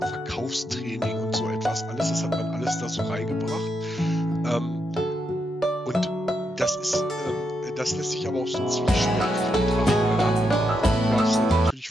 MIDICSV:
0, 0, Header, 1, 10, 480
1, 0, Start_track
1, 0, Key_signature, 3, "major"
1, 0, Tempo, 655738
1, 745, Time_signature, 6, 3, 24, 8
1, 8568, End_track
2, 0, Start_track
2, 0, Title_t, "Upright piano"
2, 0, Program_c, 0, 0
2, 6503, Note_on_c, 0, 78, 86
2, 6628, Note_on_c, 0, 80, 69
2, 6742, Note_on_c, 0, 88, 74
2, 6859, Note_off_c, 0, 78, 0
2, 6870, Note_on_c, 0, 78, 65
2, 6978, Note_off_c, 0, 80, 0
2, 6989, Note_on_c, 0, 80, 72
2, 7217, Note_off_c, 0, 78, 0
2, 7225, Note_off_c, 0, 88, 0
2, 7228, Note_on_c, 0, 78, 85
2, 7340, Note_off_c, 0, 80, 0
2, 7351, Note_on_c, 0, 80, 70
2, 7574, Note_off_c, 0, 78, 0
2, 7585, Note_on_c, 0, 78, 70
2, 7692, Note_off_c, 0, 80, 0
2, 7703, Note_on_c, 0, 80, 77
2, 7826, Note_on_c, 0, 88, 71
2, 7943, Note_on_c, 0, 81, 84
2, 7945, Note_off_c, 0, 80, 0
2, 7946, Note_off_c, 0, 78, 0
2, 7947, Note_off_c, 0, 88, 0
2, 8188, Note_on_c, 0, 88, 79
2, 8295, Note_off_c, 0, 81, 0
2, 8306, Note_on_c, 0, 81, 70
2, 8423, Note_on_c, 0, 83, 82
2, 8534, Note_off_c, 0, 88, 0
2, 8545, Note_on_c, 0, 88, 80
2, 8568, Note_off_c, 0, 81, 0
2, 8568, Note_off_c, 0, 83, 0
2, 8568, Note_off_c, 0, 88, 0
2, 8568, End_track
3, 0, Start_track
3, 0, Title_t, "Five-string banjo"
3, 0, Program_c, 1, 105
3, 14, Note_on_c, 1, 78, 76
3, 530, Note_off_c, 1, 78, 0
3, 747, Note_on_c, 1, 76, 82
3, 975, Note_off_c, 1, 76, 0
3, 978, Note_on_c, 1, 81, 77
3, 1207, Note_off_c, 1, 81, 0
3, 1209, Note_on_c, 1, 78, 77
3, 1441, Note_off_c, 1, 78, 0
3, 1462, Note_on_c, 1, 76, 78
3, 1691, Note_off_c, 1, 76, 0
3, 1700, Note_on_c, 1, 76, 74
3, 1949, Note_off_c, 1, 76, 0
3, 1952, Note_on_c, 1, 78, 76
3, 2187, Note_off_c, 1, 78, 0
3, 2190, Note_on_c, 1, 76, 76
3, 3362, Note_off_c, 1, 76, 0
3, 3634, Note_on_c, 1, 69, 72
3, 4116, Note_on_c, 1, 74, 86
3, 4127, Note_off_c, 1, 69, 0
3, 4351, Note_off_c, 1, 74, 0
3, 4354, Note_on_c, 1, 76, 87
3, 4576, Note_off_c, 1, 76, 0
3, 4598, Note_on_c, 1, 76, 81
3, 4837, Note_off_c, 1, 76, 0
3, 4840, Note_on_c, 1, 74, 74
3, 5065, Note_off_c, 1, 74, 0
3, 5073, Note_on_c, 1, 74, 77
3, 6003, Note_off_c, 1, 74, 0
3, 6254, Note_on_c, 1, 64, 76
3, 6489, Note_off_c, 1, 64, 0
3, 6497, Note_on_c, 1, 64, 90
3, 6736, Note_on_c, 1, 66, 86
3, 6751, Note_off_c, 1, 64, 0
3, 6979, Note_off_c, 1, 66, 0
3, 6982, Note_on_c, 1, 69, 98
3, 7229, Note_off_c, 1, 69, 0
3, 7232, Note_on_c, 1, 68, 98
3, 7456, Note_off_c, 1, 68, 0
3, 7459, Note_on_c, 1, 66, 84
3, 7686, Note_off_c, 1, 66, 0
3, 7689, Note_on_c, 1, 62, 90
3, 7930, Note_on_c, 1, 64, 98
3, 7945, Note_off_c, 1, 62, 0
3, 8568, Note_off_c, 1, 64, 0
3, 8568, End_track
4, 0, Start_track
4, 0, Title_t, "String section"
4, 0, Program_c, 2, 48
4, 6514, Note_on_c, 2, 64, 73
4, 6515, Note_on_c, 2, 80, 89
4, 6516, Note_on_c, 2, 66, 72
4, 7935, Note_off_c, 2, 80, 0
4, 7936, Note_off_c, 2, 66, 0
4, 7947, Note_on_c, 2, 71, 91
4, 8568, Note_off_c, 2, 64, 0
4, 8568, Note_off_c, 2, 71, 0
4, 8568, End_track
5, 0, Start_track
5, 0, Title_t, "Upright piano"
5, 0, Program_c, 3, 0
5, 6507, Note_on_c, 3, 56, 73
5, 6514, Note_on_c, 3, 64, 70
5, 6515, Note_on_c, 3, 47, 58
5, 6515, Note_on_c, 3, 66, 70
5, 6518, Note_on_c, 3, 33, 60
5, 6520, Note_on_c, 3, 71, 82
5, 6644, Control_c, 3, 64, 127
5, 6958, Note_off_c, 3, 56, 0
5, 6962, Note_off_c, 3, 64, 0
5, 6962, Note_off_c, 3, 66, 0
5, 6965, Note_off_c, 3, 71, 0
5, 7224, Note_on_c, 3, 56, 64
5, 7233, Note_on_c, 3, 64, 57
5, 7234, Note_on_c, 3, 66, 58
5, 7241, Note_on_c, 3, 71, 69
5, 7676, Note_off_c, 3, 56, 0
5, 7680, Note_off_c, 3, 64, 0
5, 7681, Note_off_c, 3, 66, 0
5, 7684, Note_off_c, 3, 71, 0
5, 7921, Note_off_c, 3, 47, 0
5, 7922, Note_off_c, 3, 33, 0
5, 7944, Note_on_c, 3, 57, 80
5, 7950, Note_on_c, 3, 59, 74
5, 7955, Control_c, 3, 64, 0
5, 7958, Note_on_c, 3, 45, 63
5, 7959, Note_on_c, 3, 33, 63
5, 7959, Note_on_c, 3, 64, 74
5, 7964, Note_on_c, 3, 71, 84
5, 8092, Control_c, 3, 64, 127
5, 8395, Note_off_c, 3, 57, 0
5, 8398, Note_off_c, 3, 59, 0
5, 8402, Note_off_c, 3, 64, 0
5, 8405, Note_off_c, 3, 71, 0
5, 8568, Note_off_c, 3, 33, 0
5, 8568, Note_off_c, 3, 45, 0
5, 8568, End_track
6, 0, Start_track
6, 0, Title_t, "Steel-string acoustic guitar"
6, 0, Program_c, 4, 25
6, 0, Note_on_c, 4, 57, 47
6, 0, Note_on_c, 4, 66, 52
6, 0, Note_on_c, 4, 69, 50
6, 28, Note_on_c, 4, 50, 52
6, 260, Note_off_c, 4, 50, 0
6, 262, Note_on_c, 4, 49, 48
6, 504, Note_off_c, 4, 49, 0
6, 511, Note_on_c, 4, 47, 42
6, 719, Note_off_c, 4, 66, 0
6, 748, Note_off_c, 4, 47, 0
6, 748, Note_on_c, 4, 45, 56
6, 750, Note_off_c, 4, 69, 0
6, 753, Note_on_c, 4, 69, 50
6, 989, Note_on_c, 4, 64, 52
6, 1147, Note_off_c, 4, 57, 0
6, 1464, Note_on_c, 4, 52, 52
6, 1469, Note_on_c, 4, 61, 51
6, 1697, Note_off_c, 4, 64, 0
6, 1706, Note_on_c, 4, 64, 50
6, 2159, Note_off_c, 4, 61, 0
6, 2159, Note_off_c, 4, 64, 0
6, 2161, Note_off_c, 4, 45, 0
6, 2172, Note_on_c, 4, 45, 59
6, 2176, Note_off_c, 4, 69, 0
6, 2179, Note_on_c, 4, 69, 52
6, 2416, Note_on_c, 4, 61, 52
6, 2543, Note_off_c, 4, 61, 0
6, 2543, Note_on_c, 4, 64, 42
6, 2901, Note_off_c, 4, 52, 0
6, 2910, Note_on_c, 4, 52, 59
6, 2915, Note_on_c, 4, 61, 51
6, 3147, Note_off_c, 4, 64, 0
6, 3157, Note_on_c, 4, 64, 48
6, 3594, Note_off_c, 4, 45, 0
6, 3605, Note_off_c, 4, 61, 0
6, 3605, Note_off_c, 4, 64, 0
6, 3631, Note_off_c, 4, 52, 0
6, 3634, Note_on_c, 4, 50, 56
6, 3637, Note_on_c, 4, 66, 47
6, 3866, Note_off_c, 4, 66, 0
6, 3869, Note_on_c, 4, 66, 53
6, 4346, Note_on_c, 4, 54, 56
6, 4594, Note_off_c, 4, 66, 0
6, 4597, Note_on_c, 4, 66, 48
6, 4741, Note_off_c, 4, 69, 0
6, 5044, Note_off_c, 4, 50, 0
6, 5073, Note_on_c, 4, 50, 55
6, 5077, Note_off_c, 4, 66, 0
6, 5077, Note_on_c, 4, 66, 54
6, 5195, Note_off_c, 4, 66, 0
6, 5195, Note_on_c, 4, 69, 47
6, 5318, Note_on_c, 4, 66, 57
6, 5776, Note_off_c, 4, 50, 0
6, 5784, Note_on_c, 4, 50, 57
6, 6027, Note_off_c, 4, 50, 0
6, 6030, Note_on_c, 4, 49, 53
6, 6268, Note_off_c, 4, 49, 0
6, 6271, Note_on_c, 4, 47, 50
6, 6485, Note_off_c, 4, 66, 0
6, 6511, Note_off_c, 4, 47, 0
6, 6512, Note_off_c, 4, 69, 0
6, 6878, Note_off_c, 4, 54, 0
6, 8568, End_track
7, 0, Start_track
7, 0, Title_t, "Twelve-string acoustic guitar"
7, 0, Program_c, 5, 25
7, 6500, Note_on_c, 5, 54, 74
7, 6503, Note_on_c, 5, 56, 85
7, 6508, Note_on_c, 5, 59, 86
7, 6510, Note_on_c, 5, 64, 95
7, 6978, Note_off_c, 5, 54, 0
7, 6986, Note_off_c, 5, 56, 0
7, 6987, Note_on_c, 5, 54, 57
7, 6990, Note_off_c, 5, 59, 0
7, 6993, Note_on_c, 5, 59, 62
7, 6994, Note_off_c, 5, 64, 0
7, 6997, Note_on_c, 5, 64, 58
7, 7219, Note_off_c, 5, 59, 0
7, 7220, Note_off_c, 5, 64, 0
7, 7228, Note_off_c, 5, 54, 0
7, 7228, Note_on_c, 5, 59, 62
7, 7229, Note_on_c, 5, 64, 60
7, 7231, Note_on_c, 5, 56, 59
7, 7237, Note_on_c, 5, 54, 61
7, 7238, Note_on_c, 5, 45, 59
7, 7700, Note_off_c, 5, 64, 0
7, 7703, Note_on_c, 5, 64, 59
7, 7706, Note_off_c, 5, 59, 0
7, 7709, Note_off_c, 5, 56, 0
7, 7712, Note_off_c, 5, 54, 0
7, 7713, Note_off_c, 5, 45, 0
7, 7714, Note_on_c, 5, 59, 46
7, 7721, Note_on_c, 5, 56, 42
7, 7939, Note_off_c, 5, 59, 0
7, 7944, Note_on_c, 5, 52, 82
7, 7945, Note_off_c, 5, 56, 0
7, 7945, Note_off_c, 5, 64, 0
7, 7945, Note_on_c, 5, 45, 89
7, 7947, Note_on_c, 5, 57, 91
7, 7948, Note_on_c, 5, 59, 87
7, 7954, Note_on_c, 5, 64, 92
7, 8425, Note_off_c, 5, 45, 0
7, 8426, Note_off_c, 5, 59, 0
7, 8427, Note_off_c, 5, 52, 0
7, 8430, Note_on_c, 5, 52, 53
7, 8438, Note_off_c, 5, 57, 0
7, 8441, Note_on_c, 5, 57, 54
7, 8444, Note_off_c, 5, 64, 0
7, 8444, Note_on_c, 5, 59, 64
7, 8447, Note_on_c, 5, 64, 62
7, 8568, Note_off_c, 5, 52, 0
7, 8568, Note_off_c, 5, 57, 0
7, 8568, Note_off_c, 5, 59, 0
7, 8568, Note_off_c, 5, 64, 0
7, 8568, End_track
8, 0, Start_track
8, 0, Title_t, "French horn"
8, 0, Program_c, 6, 60
8, 6266, Note_on_c, 6, 44, 61
8, 6491, Note_off_c, 6, 44, 0
8, 6505, Note_on_c, 6, 44, 81
8, 6730, Note_off_c, 6, 44, 0
8, 6749, Note_on_c, 6, 45, 75
8, 6973, Note_off_c, 6, 45, 0
8, 6988, Note_on_c, 6, 49, 82
8, 7212, Note_off_c, 6, 49, 0
8, 7221, Note_on_c, 6, 47, 89
8, 7448, Note_off_c, 6, 47, 0
8, 7454, Note_on_c, 6, 45, 80
8, 7684, Note_off_c, 6, 45, 0
8, 7689, Note_on_c, 6, 42, 74
8, 7921, Note_off_c, 6, 42, 0
8, 7933, Note_on_c, 6, 45, 97
8, 8568, Note_off_c, 6, 45, 0
8, 8568, End_track
9, 0, Start_track
9, 0, Title_t, "Picked electric bass"
9, 0, Program_c, 7, 34
9, 6504, Note_on_c, 7, 33, 76
9, 6715, Note_off_c, 7, 33, 0
9, 6982, Note_on_c, 7, 35, 77
9, 7194, Note_off_c, 7, 35, 0
9, 7218, Note_on_c, 7, 33, 87
9, 7847, Note_off_c, 7, 33, 0
9, 7940, Note_on_c, 7, 33, 82
9, 8151, Note_off_c, 7, 33, 0
9, 8417, Note_on_c, 7, 40, 77
9, 8568, Note_off_c, 7, 40, 0
9, 8568, End_track
10, 0, Start_track
10, 0, Title_t, "Drums"
10, 6504, Note_on_c, 9, 36, 98
10, 6506, Note_on_c, 9, 82, 103
10, 6507, Note_on_c, 9, 49, 97
10, 6577, Note_off_c, 9, 36, 0
10, 6579, Note_off_c, 9, 82, 0
10, 6580, Note_off_c, 9, 49, 0
10, 6743, Note_on_c, 9, 51, 62
10, 6817, Note_off_c, 9, 51, 0
10, 6861, Note_on_c, 9, 82, 84
10, 6934, Note_off_c, 9, 82, 0
10, 6984, Note_on_c, 9, 51, 62
10, 7058, Note_off_c, 9, 51, 0
10, 7107, Note_on_c, 9, 82, 31
10, 7180, Note_off_c, 9, 82, 0
10, 7221, Note_on_c, 9, 82, 91
10, 7224, Note_on_c, 9, 38, 103
10, 7224, Note_on_c, 9, 51, 73
10, 7294, Note_off_c, 9, 82, 0
10, 7297, Note_off_c, 9, 38, 0
10, 7297, Note_off_c, 9, 51, 0
10, 7465, Note_on_c, 9, 51, 60
10, 7538, Note_off_c, 9, 51, 0
10, 7582, Note_on_c, 9, 82, 77
10, 7655, Note_off_c, 9, 82, 0
10, 7703, Note_on_c, 9, 51, 61
10, 7777, Note_off_c, 9, 51, 0
10, 7939, Note_on_c, 9, 82, 104
10, 7942, Note_on_c, 9, 36, 103
10, 7945, Note_on_c, 9, 51, 81
10, 8012, Note_off_c, 9, 82, 0
10, 8015, Note_off_c, 9, 36, 0
10, 8018, Note_off_c, 9, 51, 0
10, 8184, Note_on_c, 9, 51, 67
10, 8257, Note_off_c, 9, 51, 0
10, 8297, Note_on_c, 9, 82, 83
10, 8370, Note_off_c, 9, 82, 0
10, 8423, Note_on_c, 9, 51, 70
10, 8496, Note_off_c, 9, 51, 0
10, 8540, Note_on_c, 9, 82, 32
10, 8568, Note_off_c, 9, 82, 0
10, 8568, End_track
0, 0, End_of_file